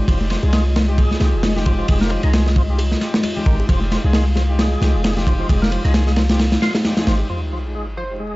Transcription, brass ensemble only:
0.08 G#3 D#4 F4 G4
0.43 G#3 D#4 F4 G#4
0.88 G#3 D#4 F4 G4
1.21 G#3 D#4 F4 G4
1.56 G#3 D#4 F4 G4
1.88 G#3 D#4 F4 G4
2.24 G#3 D#4 F4 G#4
2.69 G#3 D#4 F4 G4
3.01 G#3 D#4 F4 G4
3.36 G#3 D#4 F4 G4
3.69 G#3 D#4 F4 G4
4.04 G#3 D#4 F4 G#4
4.49 G#3 D#4 F4 G4
4.82 G#3 D#4 F4 G4
5.17 G#3 D#4 F4 G4
5.49 G#3 D#4 F4 G4
5.85 G#3 D#4 F4 G#4
6.29 G#3 D#4 F4 G4
6.85 G#3 D#4 F4 G4
6.97 G#3 D#4 F4 G#4
7.07 G#3 D#4 F4 G4
7.30 G#3 D#4 F4 G4
7.65 G#3 D#4 F4 G#4
8.10 G#3 D#4 F4 G4

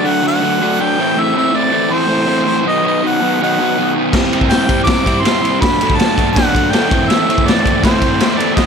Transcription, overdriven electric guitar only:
0.03 D3 F#3 A3 D4
0.22 D3 F#3 A3 D4
0.41 D3 F#3 A3 D4
0.60 D3 F#3 A3 D4
0.79 D3 F#3 A3 D4
0.98 A2 E3 A3 C4 E4
1.16 A2 E3 A3 C4 E4
1.35 A2 E3 A3 C4 E4
1.51 A2 E3 A3 C4 E4
1.70 A2 E3 A3 C4 E4
1.89 A2 E3 A3 C4
1.93 E4
2.07 A2 E3 A3 C4 E4
2.26 A2 E3 A3 C4 E4
2.44 A2 E3 A3 C4 E4
2.64 B2 D#3 F#3 B3 D#4
2.83 B2 D#3 F#3 B3 D#4
3.02 B2 D#3 F#3 B3 D#4
3.20 B2 D#3 F#3 B3 D#4
3.39 B2 D#3 F#3 B3 D#4
3.58 B2 D#3 F#3 B3 D#4
3.76 B2 D#3 F#3 B3 D#4
3.95 B2 D#3 F#3 B3 D#4
4.13 C3 G3 C4 E4
4.32 C3 G3 C4 E4
4.50 C3 G3 C4 E4
4.67 C3 G3 C4 E4
4.86 C3 G3 C4 E4
5.04 C3 G3 C4 E4
5.23 C3 G3 C4 E4
5.41 C3 G3 C4 E4
5.60 D3 F#3 A3 D4
5.80 D3 F#3 A3 D4
5.97 D3 F#3 A3 D4
6.17 D3 F#3 A3 D4
6.36 D3 F#3 A3 D4
6.54 D3 F#3 A3 D4
6.72 D3 F#3 A3 D4
6.88 A2 E3 A3 C4 E4
7.08 A2 E3 A3 C4 E4
7.27 A2 E3 A3 C4 E4
7.46 A2 E3 A3 C4 E4
7.61 A2 E3 A3 C4 E4
7.82 A2 E3 A3 C4 E4
8.00 A2 E3 A3 C4 E4
8.18 A2 E3 A3 C4
8.22 E4
8.37 A2 E3 A3 C4 E4
8.56 B2 D#3 F#3 B3
8.60 D#4

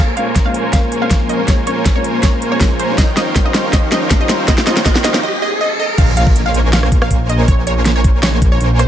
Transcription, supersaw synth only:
0.00 A#3 A#4 C5 C#5 G#5
1.11 A#3 A#4 C5 C#5 G#5
1.48 A#3 A#4 C5 C#5 G#5
2.61 A#3 A#4 C5 C#5 G#5
2.98 D#4 A#4 C5 C#5 F5 G5
3.73 D#4 A#4 C5 C#5 F5 G5
4.48 D#4 A#4 C5 C#5 F5 G5
4.86 D#4 A#4 C5 C#5 F5 G5
5.98 A#3 A#4 C5 C#5 G#5
7.11 A#3 A#4 C5 C#5 G#5
7.48 A#3 A#4 C5 C#5 G#5
8.61 A#3 A#4 C5 C#5 G#5

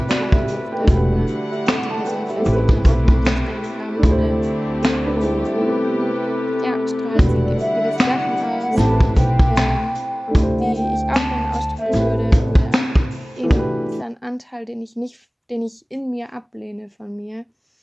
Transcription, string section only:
Already playing: C3 A3 E4 G4 B4
0.88 D3 G3 A3 F#5
2.45 C4 G4 B4
4.03 D3 C4 G4
5.61 C3 B4
7.19 D3 G3 E4 F#5
8.77 C4 G4 B4

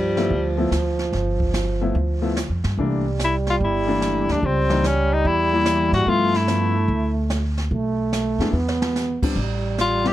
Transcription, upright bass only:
Already playing: G2
0.30 D2
0.71 D2
1.12 G1
1.95 D2
2.49 F2
2.64 G2
2.77 C2
3.60 G1
4.29 D2
4.43 C#2
5.25 E2
5.92 G#2
6.06 G2
6.88 D2
7.71 B1
8.39 F2
8.53 E2
9.22 muted upright bass stroke
9.36 A1

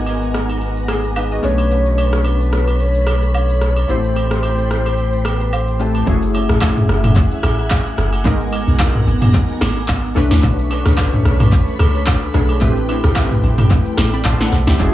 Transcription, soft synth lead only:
1.44 C#5
2.26 B4
2.80 C#5
3.35 C#5
3.89 C5
5.26 B4
5.53 C5
5.81 A5

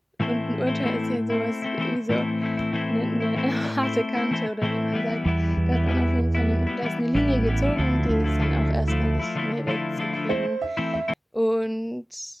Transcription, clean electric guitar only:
0.20 A2 E3 A3 C4 E4
0.67 C4 E4
0.71 A3
0.83 A2 E3 A3 C4 E4
1.16 muted clean electric guitar stroke
1.30 A3 C4 E4
1.62 A3 C4 E4
1.78 E3 A3 C4
1.82 E4
1.95 muted clean electric guitar stroke
2.09 A2 E3 A3 C4 E4
2.42 E3 A3 C4 E4
2.57 A3 C4 E4
2.72 A2 E3 A3 C4 E4
3.20 A3 C4 E4
3.35 A2 E3 A3 C4 E4
3.68 muted clean electric guitar stroke
3.83 A3 C4 E4
4.15 A3 C4 E4
4.31 E3 A3 C4 E4
4.47 muted clean electric guitar stroke
4.62 A2 E3 A3 C4 E4
4.92 E3 G3 B3 E4
5.09 G3 B3 E4
5.25 E3 G3 B3 E4
5.72 G3 B3 E4
5.88 E3 G3 B3 E4
6.20 muted clean electric guitar stroke
6.35 G3 B3 E4
6.67 G3 B3 E4
6.83 E3 G3 B3 E4
7.00 muted clean electric guitar stroke
7.15 E3 G3 B3 E4
7.46 E3 G3 B3 E4
7.62 G3 B3 E4
7.77 D3 F3 A3 E4
8.24 F3 A3 E4
8.40 D3 F3 A3 E4
8.72 muted clean electric guitar stroke
8.88 F3 A3 E4
9.19 F3 A3 E4
9.35 D3 F3 A3 E4
9.53 muted clean electric guitar stroke
9.67 D3 F3 A3 E4
9.97 D3 F3 A3 E4
10.13 F3 A3 E4
10.30 E3 A3 C4 E4
10.46 muted clean electric guitar stroke
10.77 E3 A3 C4 E4
11.08 E3 A3 C4 E4

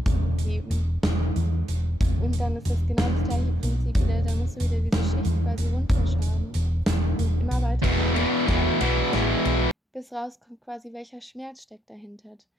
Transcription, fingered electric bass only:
0.06 E1
0.70 E1
1.03 E1
1.36 E2
1.69 E1
2.00 E1
2.66 E1
2.98 E1
3.31 E1
3.63 B1
3.95 E1
4.61 E1
4.93 E1
5.25 E2
5.58 E1
5.90 E1
6.55 E1
6.87 E1
7.19 E1
7.51 B1
7.84 E1
8.49 E1
8.81 B1
9.14 A1
9.46 B1

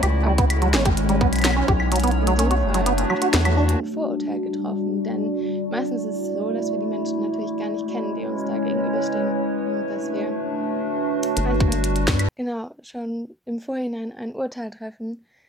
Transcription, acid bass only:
0.03 G4
0.26 G3
0.38 B3
0.62 F#3
0.74 C#4
0.86 G4
1.09 G3
1.21 B3
1.45 F#3
1.56 C#4
1.68 G4
1.92 F#3
2.04 B3
2.27 F#3
2.39 C#4
2.51 F#4
2.74 F#3
2.86 B3
3.10 F#3
3.22 F#4
3.33 B3
3.45 F#3
3.57 D4

